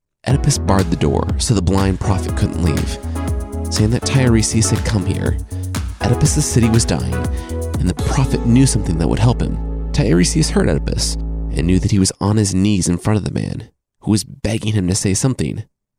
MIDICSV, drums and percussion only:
0, 0, Header, 1, 2, 480
1, 0, Start_track
1, 0, Key_signature, 3, "major"
1, 0, Tempo, 495868
1, 294, Time_signature, 4, 2, 24, 8
1, 13529, End_track
2, 0, Start_track
2, 0, Title_t, "Drums"
2, 293, Note_on_c, 9, 36, 116
2, 390, Note_off_c, 9, 36, 0
2, 772, Note_on_c, 9, 36, 118
2, 772, Note_on_c, 9, 39, 106
2, 775, Note_on_c, 9, 38, 85
2, 868, Note_off_c, 9, 39, 0
2, 869, Note_off_c, 9, 36, 0
2, 871, Note_off_c, 9, 38, 0
2, 1252, Note_on_c, 9, 36, 120
2, 1349, Note_off_c, 9, 36, 0
2, 1730, Note_on_c, 9, 39, 110
2, 1733, Note_on_c, 9, 38, 86
2, 1734, Note_on_c, 9, 36, 111
2, 1827, Note_off_c, 9, 39, 0
2, 1830, Note_off_c, 9, 38, 0
2, 1831, Note_off_c, 9, 36, 0
2, 2212, Note_on_c, 9, 82, 77
2, 2213, Note_on_c, 9, 36, 113
2, 2309, Note_off_c, 9, 82, 0
2, 2310, Note_off_c, 9, 36, 0
2, 2332, Note_on_c, 9, 82, 55
2, 2429, Note_off_c, 9, 82, 0
2, 2454, Note_on_c, 9, 82, 45
2, 2551, Note_off_c, 9, 82, 0
2, 2573, Note_on_c, 9, 82, 69
2, 2670, Note_off_c, 9, 82, 0
2, 2690, Note_on_c, 9, 82, 78
2, 2691, Note_on_c, 9, 39, 106
2, 2692, Note_on_c, 9, 36, 121
2, 2694, Note_on_c, 9, 38, 86
2, 2787, Note_off_c, 9, 82, 0
2, 2788, Note_off_c, 9, 39, 0
2, 2789, Note_off_c, 9, 36, 0
2, 2791, Note_off_c, 9, 38, 0
2, 2814, Note_on_c, 9, 82, 54
2, 2910, Note_off_c, 9, 82, 0
2, 2931, Note_on_c, 9, 82, 54
2, 3028, Note_off_c, 9, 82, 0
2, 3054, Note_on_c, 9, 82, 71
2, 3151, Note_off_c, 9, 82, 0
2, 3171, Note_on_c, 9, 36, 117
2, 3172, Note_on_c, 9, 82, 81
2, 3268, Note_off_c, 9, 36, 0
2, 3269, Note_off_c, 9, 82, 0
2, 3294, Note_on_c, 9, 82, 51
2, 3390, Note_off_c, 9, 82, 0
2, 3413, Note_on_c, 9, 82, 54
2, 3509, Note_off_c, 9, 82, 0
2, 3531, Note_on_c, 9, 82, 73
2, 3628, Note_off_c, 9, 82, 0
2, 3650, Note_on_c, 9, 82, 67
2, 3651, Note_on_c, 9, 39, 110
2, 3654, Note_on_c, 9, 36, 113
2, 3654, Note_on_c, 9, 38, 87
2, 3746, Note_off_c, 9, 82, 0
2, 3747, Note_off_c, 9, 39, 0
2, 3750, Note_off_c, 9, 38, 0
2, 3751, Note_off_c, 9, 36, 0
2, 3773, Note_on_c, 9, 82, 44
2, 3870, Note_off_c, 9, 82, 0
2, 3891, Note_on_c, 9, 82, 55
2, 3988, Note_off_c, 9, 82, 0
2, 4017, Note_on_c, 9, 82, 73
2, 4113, Note_off_c, 9, 82, 0
2, 4134, Note_on_c, 9, 36, 115
2, 4134, Note_on_c, 9, 82, 79
2, 4230, Note_off_c, 9, 82, 0
2, 4231, Note_off_c, 9, 36, 0
2, 4253, Note_on_c, 9, 82, 53
2, 4350, Note_off_c, 9, 82, 0
2, 4374, Note_on_c, 9, 82, 46
2, 4471, Note_off_c, 9, 82, 0
2, 4494, Note_on_c, 9, 82, 67
2, 4591, Note_off_c, 9, 82, 0
2, 4610, Note_on_c, 9, 82, 82
2, 4611, Note_on_c, 9, 39, 109
2, 4613, Note_on_c, 9, 36, 119
2, 4614, Note_on_c, 9, 38, 84
2, 4707, Note_off_c, 9, 82, 0
2, 4708, Note_off_c, 9, 39, 0
2, 4709, Note_off_c, 9, 36, 0
2, 4711, Note_off_c, 9, 38, 0
2, 4734, Note_on_c, 9, 82, 54
2, 4831, Note_off_c, 9, 82, 0
2, 4852, Note_on_c, 9, 82, 53
2, 4949, Note_off_c, 9, 82, 0
2, 4975, Note_on_c, 9, 82, 68
2, 5072, Note_off_c, 9, 82, 0
2, 5092, Note_on_c, 9, 36, 116
2, 5092, Note_on_c, 9, 82, 84
2, 5189, Note_off_c, 9, 36, 0
2, 5189, Note_off_c, 9, 82, 0
2, 5214, Note_on_c, 9, 82, 52
2, 5310, Note_off_c, 9, 82, 0
2, 5332, Note_on_c, 9, 82, 51
2, 5429, Note_off_c, 9, 82, 0
2, 5452, Note_on_c, 9, 82, 75
2, 5548, Note_off_c, 9, 82, 0
2, 5570, Note_on_c, 9, 82, 68
2, 5571, Note_on_c, 9, 39, 112
2, 5574, Note_on_c, 9, 38, 87
2, 5575, Note_on_c, 9, 36, 110
2, 5666, Note_off_c, 9, 82, 0
2, 5667, Note_off_c, 9, 39, 0
2, 5670, Note_off_c, 9, 38, 0
2, 5671, Note_off_c, 9, 36, 0
2, 5694, Note_on_c, 9, 82, 47
2, 5791, Note_off_c, 9, 82, 0
2, 5811, Note_on_c, 9, 82, 52
2, 5908, Note_off_c, 9, 82, 0
2, 5935, Note_on_c, 9, 82, 75
2, 6032, Note_off_c, 9, 82, 0
2, 6053, Note_on_c, 9, 42, 79
2, 6053, Note_on_c, 9, 82, 76
2, 6054, Note_on_c, 9, 36, 118
2, 6150, Note_off_c, 9, 42, 0
2, 6150, Note_off_c, 9, 82, 0
2, 6151, Note_off_c, 9, 36, 0
2, 6172, Note_on_c, 9, 82, 54
2, 6269, Note_off_c, 9, 82, 0
2, 6294, Note_on_c, 9, 42, 46
2, 6294, Note_on_c, 9, 82, 46
2, 6391, Note_off_c, 9, 42, 0
2, 6391, Note_off_c, 9, 82, 0
2, 6415, Note_on_c, 9, 82, 71
2, 6511, Note_off_c, 9, 82, 0
2, 6530, Note_on_c, 9, 42, 84
2, 6530, Note_on_c, 9, 82, 82
2, 6531, Note_on_c, 9, 39, 109
2, 6533, Note_on_c, 9, 36, 121
2, 6534, Note_on_c, 9, 38, 85
2, 6627, Note_off_c, 9, 42, 0
2, 6627, Note_off_c, 9, 82, 0
2, 6628, Note_off_c, 9, 39, 0
2, 6630, Note_off_c, 9, 36, 0
2, 6631, Note_off_c, 9, 38, 0
2, 6655, Note_on_c, 9, 82, 53
2, 6752, Note_off_c, 9, 82, 0
2, 6774, Note_on_c, 9, 42, 55
2, 6774, Note_on_c, 9, 82, 56
2, 6871, Note_off_c, 9, 42, 0
2, 6871, Note_off_c, 9, 82, 0
2, 6896, Note_on_c, 9, 82, 75
2, 6993, Note_off_c, 9, 82, 0
2, 7013, Note_on_c, 9, 36, 120
2, 7014, Note_on_c, 9, 42, 81
2, 7014, Note_on_c, 9, 82, 81
2, 7110, Note_off_c, 9, 36, 0
2, 7111, Note_off_c, 9, 42, 0
2, 7111, Note_off_c, 9, 82, 0
2, 7136, Note_on_c, 9, 82, 54
2, 7232, Note_off_c, 9, 82, 0
2, 7254, Note_on_c, 9, 42, 52
2, 7254, Note_on_c, 9, 82, 53
2, 7351, Note_off_c, 9, 42, 0
2, 7351, Note_off_c, 9, 82, 0
2, 7374, Note_on_c, 9, 82, 72
2, 7471, Note_off_c, 9, 82, 0
2, 7490, Note_on_c, 9, 42, 71
2, 7490, Note_on_c, 9, 82, 69
2, 7493, Note_on_c, 9, 48, 59
2, 7495, Note_on_c, 9, 36, 118
2, 7587, Note_off_c, 9, 42, 0
2, 7587, Note_off_c, 9, 82, 0
2, 7590, Note_off_c, 9, 48, 0
2, 7592, Note_off_c, 9, 36, 0
2, 7614, Note_on_c, 9, 47, 65
2, 7615, Note_on_c, 9, 82, 48
2, 7711, Note_off_c, 9, 47, 0
2, 7712, Note_off_c, 9, 82, 0
2, 7732, Note_on_c, 9, 49, 89
2, 7734, Note_on_c, 9, 36, 103
2, 7829, Note_off_c, 9, 49, 0
2, 7831, Note_off_c, 9, 36, 0
2, 13529, End_track
0, 0, End_of_file